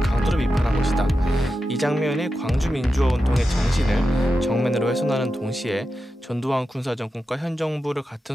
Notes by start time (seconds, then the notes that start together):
Already playing: F1 G#3 C4 D#4 G#4
0.05 kick, closed hi-hat
0.23 closed hi-hat
0.31 kick
0.40 closed hi-hat
0.57 F1, kick, closed hi-hat
0.75 closed hi-hat
0.92 closed hi-hat
1.10 kick, closed hi-hat
1.27 closed hi-hat
1.45 closed hi-hat
1.62 closed hi-hat
1.79 closed hi-hat
1.97 closed hi-hat
2.14 closed hi-hat
2.32 closed hi-hat
2.49 D#1, kick, closed hi-hat
2.67 closed hi-hat
2.84 C2, kick, closed hi-hat
3.01 closed hi-hat
3.10 kick
3.19 closed hi-hat
3.36 F1 G#3 C4 F4 C5, kick, crash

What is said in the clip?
강도로 비판한 것이다. 이 장면이 광주 민주화 운동의 정신을 정면으로 훼손하는 동시에 전두환 군사 정권과 현 정부를 같은